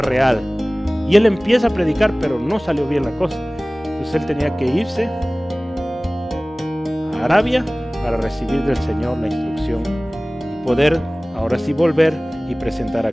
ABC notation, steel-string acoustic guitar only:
X:1
M:4/4
L:1/8
Q:"Swing 16ths" 1/4=110
K:Eb
V:1 name="Steel-string acoustic guitar"
A,, E C E A, A E C | E, E B, E B, G E B, | F,, C B, C F, F C E, | E, E B, E B, G E B, |
E, E B, E G, F E B, | F,, C A, C F C F C |]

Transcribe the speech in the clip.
real. Y él empieza a predicar, pero no salió bien la cosa. Entonces él tenía que irse a Arabia para recibir del Señor la instrucción y poder ahora sí volver y presentar a